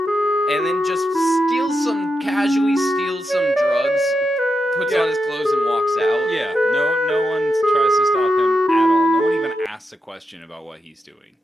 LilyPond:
\new Staff \with { instrumentName = "Clarinet" } { \time 3/4 \key fis \minor \tempo 4 = 56 gis'8 fis'8 e'8 d'8 cis'8 fis'16 r16 | cis''16 d''16 cis''8 b'8 a'8 gis'8 a'8 | b'8 a'8 gis'8 fis'8 e'8 a'16 r16 | }